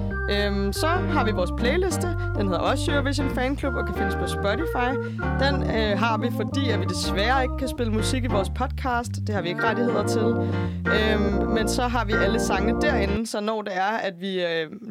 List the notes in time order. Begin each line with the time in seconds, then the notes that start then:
Already playing: D#4
0.11 C2 G4
0.76 G1 G4
0.95 G3 A#3 D#4
1.09 F4
1.39 C2 D4
1.59 G3 A#3 D#4
1.90 G2 G3 A#3 D4 D#4
2.03 G1 F4
2.35 D4
2.54 G1
2.67 G1
2.88 F3 A#3 D4
3.19 F3 A#3 D4
3.31 A#1
3.61 D2
3.66 F4
3.95 D#2 D#3 A#3 C#4 G4
4.26 E2
4.58 A#1 A#4
4.90 A2
5.19 D2 D3 F#3 F4
5.23 C4 F#4
5.57 D4
5.75 C#2
5.87 A2 C4
6.09 D4
6.21 C4
6.51 G2 D4
6.70 F3 A#3 D4
6.86 D4
6.94 F2
7.03 C#2 G3 A#3 D#4
7.15 C2 D#4
7.66 C2
7.78 G1
7.98 F3 A#3 D4
8.29 D3 F#3 C4 F4
8.41 D2
8.93 D2
9.05 G2
9.37 D3
9.58 A#3 F4 G4 A#4
9.68 A#2
9.72 G3 A#3 D4 G4
9.88 F3 A#3 D4
10.00 G#2 F4
10.04 F3 A#3 D4
10.32 G2
10.52 F3 A#3 D4
10.64 F2
10.85 F3 A#3 D4 F4 G4 A#4
10.96 D2
11.00 G3 A#3 D4 G4
11.28 C2 F4
11.32 F3 A#3 D4
11.48 C2
11.60 A#1
11.91 A1
12.12 F3 A#3 D4 F4 G4 A#4
12.23 A#1 G3 G4
12.27 A#3 D4
12.43 A#1
12.55 C2 F3 A#3 F4
12.59 D4
12.76 C2
12.87 D2
13.07 F3 A#3 D4